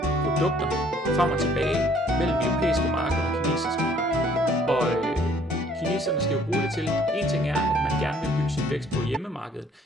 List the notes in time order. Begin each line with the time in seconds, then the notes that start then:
0.02 D2 D3 A3 C4 F#4 A4
0.24 E4
0.36 D3 A3 C4 F#4 A4
0.59 G#4
0.70 D3 A3 C4 F#4 A4
0.93 C5
1.04 G1 G3 B3 E4 G4 B4
1.28 C5
1.38 G3 B3 E4 G4 D5
1.62 D#5
1.74 G3 B3 E4 G4 E5
1.95 F5
2.07 B1 B2 D#3 F#3 A3 B3 D#4 F#4 A4 F#5
2.28 E5
2.41 C2 B2 D#3 F#3 A3 B3 D#4 F#4 A4 D#5
2.62 E5
2.75 D#2 B2 D#3 F#3 A3 B3 D#4 F#4 A4 D#5
2.98 F#5
3.09 E2 E3 G3 B3 D4 E4 G4 B4 G5
3.33 B4
3.44 E3 G3 B3 D4 E4 G4 B4 D5
3.64 F#5
3.78 E3 G3 B3 D4 E4 G4 B4 G5
3.98 F5
4.12 B1 E3 G3 B3 D4 E4 G4 B4 E5
4.24 F#5
4.36 E5
4.47 E3 G3 B3 D4 E4 G4 B4 D5
4.68 B4
4.80 E3 G3 B3 D4 E4 G4 A4 B4
5.03 D4
5.16 E2 E3 G3 B3 D4 E4 G4 B4
5.50 E3 G3 B3 D4 E4 G4 B4 F#5
5.71 E5
5.84 E3 G3 B3 D4 E4 G4 B4 D5
6.06 C#5
6.18 A1 E3 G3 C#4 E4 A4
6.52 E3 G3 C#4 E4 A4 G5
6.73 F#5
6.87 E3 G3 C#4 E4 A4 E5
7.08 D5
7.21 D2 D3 F#3 A3 C#4 F#4 A4
7.55 D3 F#3 A3 C#4 F#4 A4 A5
7.75 G5
7.89 D3 F#3 A3 C#4 F#4 A4 F#5
8.12 E5
8.23 D2 D3 A3 C4 F#4 A4
8.57 B1 D3 A3 C4 F#4 A4
8.92 A1 D3 A3 C4 F#4 A4
9.14 A5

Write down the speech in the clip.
produkter frem og tilbage mellem europæiske markeder og kinesiske markeder. Og øh, kineserne skal jo bruge det til, en ting er, at man gerne vil bygge sin vækst på hjemmemarkedet,